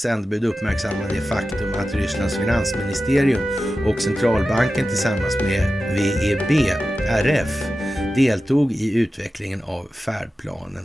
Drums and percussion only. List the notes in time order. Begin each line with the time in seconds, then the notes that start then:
0.68 davul low
0.80 davul high
0.91 davul high
1.02 davul high
1.10 davul high
1.22 davul high
1.32 davul high
1.42 davul high
1.52 davul high, davul low
1.63 davul high
1.74 davul high
1.84 davul high
1.93 davul low
2.04 davul high
2.15 davul high
2.24 davul high
2.32 davul high
2.50 davul low
2.62 davul high
2.74 davul high
2.83 davul high
2.93 davul high
3.04 davul high
3.16 davul high
3.26 davul high
3.35 davul high, davul low
3.47 davul high
3.58 davul high
3.68 davul high
3.77 davul low
3.87 davul high
3.98 davul high
4.07 davul high
4.16 davul high
4.34 davul low
4.46 davul high
4.58 davul high
4.66 davul high
4.75 davul high
4.87 davul high
4.98 davul high
5.08 davul high
5.17 davul high, davul low
5.29 davul high
5.40 davul high
5.50 davul high
5.59 davul low
5.70 davul high
5.90 davul high
5.98 davul high
6.16 davul low
6.28 davul high
6.40 davul high
6.49 davul high
6.58 davul high
6.69 davul high
6.80 davul high
6.89 davul high
6.98 davul high, davul low
7.09 davul high
7.21 davul high
7.30 davul high
7.40 davul low
7.50 davul high
7.61 davul high
7.70 davul high
7.88 davul high
7.97 davul low